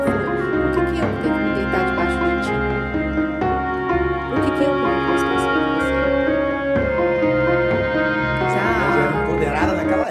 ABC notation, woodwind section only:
X:1
M:7/4
L:1/8
Q:1/4=126
K:Fphr
V:1 name="Woodwind section" clef=bass
[E,A,f]12- [E,A,f]2 | [G,B,B]12- [G,B,B]2 | [E,A,F]12- [E,A,F]2 |]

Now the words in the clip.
foi: por que, que eu que tenho que me deitar debaixo de ti? Por que, que eu que não posso estar em cima de você? Mas a mulher já era empoderada naquela